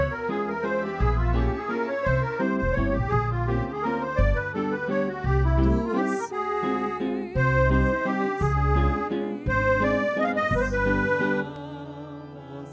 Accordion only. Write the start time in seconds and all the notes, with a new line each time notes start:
Already playing: C#5
0.11 A#4
0.30 G#4
0.48 A#4
0.63 C5
0.84 G4
0.99 G#4
1.17 F4
1.34 G4
1.57 G#4
1.68 A#4
1.88 C#5
2.03 C5
2.22 A#4
2.39 C5
2.58 C5
2.72 C#5
2.92 G4
3.08 G#4
3.31 F4
3.47 G4
3.72 G#4
3.83 A#4
4.01 C5
4.16 D5
4.36 B4
4.54 A4
4.71 B4
4.90 C#5
5.08 F#4
5.24 G4
5.45 E4
5.85 F4
5.95 G4
6.20 A#4
6.32 G#4
7.36 C5
7.71 C5
8.05 G4
8.41 G#4
9.48 C5
9.83 D5
10.19 D#5
10.24 F5
10.36 D#5
10.56 B4
10.61 C5
10.72 B4